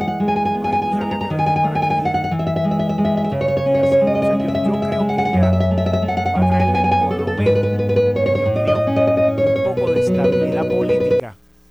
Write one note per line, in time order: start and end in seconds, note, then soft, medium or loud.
0.00 1.22 E3 medium
0.00 0.19 G#3 soft
0.00 0.06 F#5 medium
0.07 0.18 F#5 medium
0.20 0.91 G#3 medium
0.28 0.35 G#5 medium
0.36 0.44 G#5 medium
0.45 0.55 G#5 medium
0.54 1.27 B3 medium
0.64 0.71 G#5 medium
0.72 0.81 G#5 loud
0.82 0.91 G#5 medium
0.92 1.24 G#3 medium
1.01 1.10 A#5 medium
1.11 1.19 A#5 medium
1.21 1.28 A#5 medium
1.30 2.29 D#3 medium
1.39 1.45 G#5 medium
1.46 1.54 G#5 loud
1.56 1.63 G#5 medium
1.64 1.97 A3 medium
1.75 1.81 G#5 medium
1.82 1.89 G#5 medium
1.90 1.97 G#5 medium
1.98 2.28 A3 soft
2.05 2.13 F#5 medium
2.14 2.22 F#5 medium
2.24 2.31 F#5 medium
2.31 3.30 E3 medium
2.39 2.45 E5 medium
2.46 2.55 E5 medium
2.56 2.64 E5 medium
2.64 2.97 G#3 medium
2.71 2.78 E5 medium
2.79 2.88 E5 medium
2.89 2.98 E5 medium
2.98 3.29 G#3 medium
3.04 3.15 E5 medium
3.17 3.23 E5 medium
3.24 3.33 E5 medium
3.31 5.31 C#3 medium
3.41 3.47 C#5 medium
3.48 3.55 C#5 medium
3.57 3.66 C#5 medium
3.66 4.67 C#4 medium
3.74 3.82 C#5 medium
3.83 3.90 C#5 medium
3.92 4.01 C#5 loud
4.01 4.31 G#3 medium
4.07 4.14 D#5 medium
4.15 4.21 D#5 medium
4.22 4.32 D#5 loud
4.32 4.63 G#3 medium
4.39 4.47 E5 medium
4.48 4.53 E5 loud
4.55 4.65 E5 medium
4.65 4.99 G#3 medium
4.73 4.81 E5 loud
4.82 4.91 E5 medium
4.92 5.01 E5 loud
5.00 5.32 G#3 medium
5.09 5.17 F#5 loud
5.18 5.24 F#5 loud
5.25 5.35 F#5 loud
5.33 6.32 F#2 medium
5.43 5.52 E5 medium
5.53 5.59 E5 loud
5.61 5.70 E5 medium
5.71 6.01 A3 medium
5.78 5.85 E5 loud
5.86 5.92 E5 loud
5.93 6.03 E5 loud
6.02 6.33 A3 medium
6.08 6.16 F#5 medium
6.17 6.24 F#5 loud
6.26 6.35 F#5 loud
6.35 7.37 F#2 medium
6.42 6.50 G#5 loud
6.51 6.58 G#5 loud
6.60 6.69 G#5 loud
6.67 6.99 B3 medium
6.74 6.83 G#5 loud
6.84 6.90 G#5 loud
6.91 7.03 G#5 loud
7.00 7.34 B3 medium
7.11 7.18 A4 medium
7.19 7.26 A4 medium
7.27 7.38 A4 medium
7.37 8.46 G#2 medium
7.46 7.54 B4 loud
7.55 7.62 B4 loud
7.63 7.74 B4 loud
7.73 8.05 B3 medium
7.79 7.88 B4 medium
7.89 7.95 B4 loud
7.96 8.10 B4 loud
8.06 8.43 B3 medium
8.16 8.25 C#5 medium
8.26 8.34 C#5 medium
8.35 8.48 C#5 loud
8.46 9.59 A2 medium
8.56 8.66 D#5 medium
8.67 8.74 D#5 loud
8.75 8.87 D#5 loud
8.87 9.27 C#4 medium
8.96 9.06 D#5 loud
9.07 9.16 D#5 loud
9.17 9.27 D#5 loud
9.28 9.62 C#4 medium
9.38 9.45 C#5 loud
9.46 9.54 C#5 medium
9.56 9.65 C#5 medium
9.64 11.20 B2 medium
9.77 9.86 B4 medium
9.87 9.95 B4 medium
9.96 10.05 B4 medium
10.07 11.20 F#3 medium
10.14 10.23 B4 medium
10.24 10.31 B4 medium
10.32 10.43 B4 loud
10.41 10.80 D#4 medium
10.52 10.61 B4 medium
10.62 10.69 B4 medium
10.70 10.81 B4 medium
10.81 11.19 D#4 medium
10.89 10.99 B4 medium
11.00 11.09 B4 medium
11.11 11.20 B4 medium